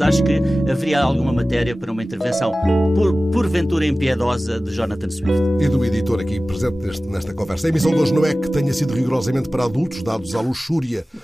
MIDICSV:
0, 0, Header, 1, 3, 480
1, 0, Start_track
1, 0, Key_signature, 4, "minor"
1, 0, Tempo, 652174
1, 34, Time_signature, 4, 2, 24, 8
1, 7680, End_track
2, 0, Start_track
2, 0, Title_t, "Tine electric piano"
2, 0, Program_c, 0, 4
2, 11, Note_on_c, 0, 54, 69
2, 26, Note_on_c, 0, 63, 58
2, 44, Note_on_c, 0, 64, 65
2, 57, Note_on_c, 0, 73, 76
2, 1221, Note_off_c, 0, 73, 0
2, 1624, Note_on_c, 0, 75, 58
2, 1626, Note_on_c, 0, 71, 50
2, 1709, Note_on_c, 0, 76, 66
2, 1710, Note_off_c, 0, 75, 0
2, 1711, Note_off_c, 0, 71, 0
2, 1713, Note_on_c, 0, 73, 51
2, 1852, Note_off_c, 0, 76, 0
2, 1855, Note_off_c, 0, 73, 0
2, 1864, Note_on_c, 0, 80, 56
2, 1868, Note_on_c, 0, 76, 47
2, 1913, Note_off_c, 0, 54, 0
2, 1921, Note_off_c, 0, 63, 0
2, 1930, Note_off_c, 0, 64, 0
2, 1931, Note_on_c, 0, 40, 65
2, 1940, Note_on_c, 0, 55, 63
2, 1953, Note_on_c, 0, 62, 67
2, 1967, Note_on_c, 0, 66, 58
2, 1978, Note_on_c, 0, 69, 75
2, 2091, Note_off_c, 0, 80, 0
2, 2093, Note_off_c, 0, 76, 0
2, 3833, Note_off_c, 0, 40, 0
2, 3838, Note_off_c, 0, 55, 0
2, 3844, Note_off_c, 0, 62, 0
2, 3850, Note_on_c, 0, 40, 63
2, 3851, Note_off_c, 0, 66, 0
2, 3856, Note_off_c, 0, 69, 0
2, 3863, Note_on_c, 0, 55, 62
2, 3874, Note_on_c, 0, 62, 60
2, 3883, Note_on_c, 0, 66, 63
2, 3894, Note_on_c, 0, 71, 74
2, 5743, Note_on_c, 0, 54, 73
2, 5752, Note_off_c, 0, 40, 0
2, 5759, Note_off_c, 0, 55, 0
2, 5764, Note_on_c, 0, 61, 67
2, 5765, Note_off_c, 0, 62, 0
2, 5769, Note_off_c, 0, 66, 0
2, 5775, Note_off_c, 0, 71, 0
2, 5788, Note_on_c, 0, 63, 59
2, 5808, Note_on_c, 0, 64, 63
2, 5831, Note_on_c, 0, 71, 78
2, 7680, Note_off_c, 0, 54, 0
2, 7680, Note_off_c, 0, 61, 0
2, 7680, Note_off_c, 0, 63, 0
2, 7680, Note_off_c, 0, 64, 0
2, 7680, Note_off_c, 0, 71, 0
2, 7680, End_track
3, 0, Start_track
3, 0, Title_t, "Fretless electric bass"
3, 0, Program_c, 1, 35
3, 37, Note_on_c, 1, 37, 96
3, 486, Note_off_c, 1, 37, 0
3, 753, Note_on_c, 1, 39, 85
3, 973, Note_off_c, 1, 39, 0
3, 1001, Note_on_c, 1, 35, 75
3, 1217, Note_off_c, 1, 35, 0
3, 7680, End_track
0, 0, End_of_file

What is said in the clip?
Acho que haveria alguma matéria para uma intervenção por, porventura impiedosa de Jonathan Swift. E do editor aqui presente neste, nesta conversa. A emissão de hoje não é que tenha sido rigorosamente para adultos, dados à luxúria